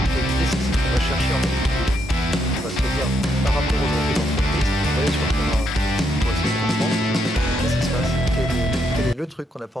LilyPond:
<<
  \new Staff \with { instrumentName = "Lead electric guitar" } { \time 4/4 \key e \minor \tempo 4 = 131 r1 | r1 | r1 | r1 |
b'8 d''4 e''4 e''4 d''8 | }
  \new Staff \with { instrumentName = "Distorted electric guitar" } { \clef bass \time 4/4 \key e \minor <c g c'>4 <c g>8 <c g c'>8 <e b e'>8 <c g c'>4 <c g c'>8 | r8 <e b e'>8 <c g>8 r8 <c g c'>8 <c g>8 <c g>8 <d a d'>8 | <d a d'>4 <d a>8 <d a d'>8 <g d' g'>8 <d a d'>4 <d a d'>8 | r8 <g d' g'>8 <d a>8 <e b e'>8 <a e' a'>2 |
<e, b, e>8 <e, b,>8 <e, b,>8 <e, b,>8 <e, b,>8 <e, b,>8 <e, b,>8 <e, b,>8 | }
  \new Staff \with { instrumentName = "Distorted electric guitar" } { \clef bass \time 4/4 \key e \minor <c g c'>4 <c g>8 <c g c'>8 <e b e'>8 <c g c'>4 <c g c'>8 | r8 <e b e'>8 <c g>8 r8 <c g c'>8 <c g>8 <c g>8 <d a d'>8 | <d a d'>4 <d a>8 <d a d'>8 <g d' g'>8 <d a d'>4 <d a d'>8 | r8 <g d' g'>8 <d a>8 <e b e'>8 <a e' a'>2 |
<e, b, e>8 <e, b,>8 <e, b,>8 <e, b,>8 <e, b,>8 <e, b,>8 <e, b,>8 <e, b,>8 | }
  \new Staff \with { instrumentName = "Fingered electric bass" } { \clef bass \time 4/4 \key e \minor c,4 c,8 c,8 e,8 c,4 c,8 | r8 e,8 c,8 r8 c,8 c,8 c,8 d,8 | d,4 d,8 d,8 g,8 d,4 d,8 | r8 g,8 d,8 e,8 a,2 |
e,,8 e,,8 e,,8 e,,8 e,,8 e,,8 e,,8 gis,,8 | }
  \new DrumStaff \with { instrumentName = "Drums" } \drummode { \time 4/4 <hho bd>8 hho8 <hho sn>8 <hho bd>8 <hho bd>8 hho8 <hho sn>8 <hho bd>8 | <hho bd>8 <hho bd>8 <hho sn>8 hho16 sn16 <hho bd>8 hho8 <hho sn>8 <hho bd>8 | <hho bd>8 hho8 <hho sn>8 <hho bd>16 sn16 <hho bd>8 hho8 <hho sn>8 <hho bd>8 | <hho bd>8 <hho bd>8 <hho sn>8 <hho bd>8 sn8 sn16 sn16 sn8 sn16 sn16 |
<cymc bd>8 hho8 <hho sn>8 hho8 <hho bd>8 hho8 <hho sn>8 hho8 | }
>>